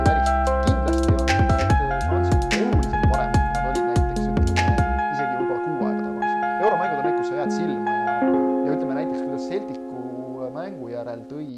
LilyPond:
<<
  \new Staff \with { instrumentName = "Synth keys" } { \time 4/4 \key f \minor \tempo 4 = 146 <e' e'' g''>8 e''8 c''4 e'4 g''8 e''8 | aes''8 f''8 f'4 aes4 aes''8 f''8 | aes''8 f''8 f'4 aes4 aes''8 f''8 | aes''8 f''8 f'4 aes4 aes''8 f''8 |
aes''8 f''8 f'4 aes4 aes''8 f''8 | <c' f' aes'>1~ | <c' f' aes'>1 | }
  \new Staff \with { instrumentName = "808-style bass" } { \clef bass \time 4/4 \key f \minor c,4. c,4 c,8 g,16 c,8 g,16 | f,,8. f,8. f,,8 r8 f,,8 f,,16 f,,8 e,,16 | f,,4 r8 f,,4 f,8. c,8. | r1 |
r1 | r1 | r1 | }
  \new DrumStaff \with { instrumentName = "Drums" } \drummode { \time 4/4 <hh bd>8 hh8 hh8 <hh bd>8 hh32 hh32 hh32 hh32 bd16 hh16 hc16 bd16 <hho bd>16 hc16 | <hh bd>8. hh16 r8 <hh bd>16 hh16 hc8 bd16 hh16 r16 bd16 hh8 | <hh bd>8 hh8 hh8 <hh bd>8 hh8 bd16 hh16 hc16 bd16 <hh bd>8 | r4 r4 r4 r4 |
r4 r4 r4 r4 | r4 r4 r4 r4 | r4 r4 r4 r4 | }
>>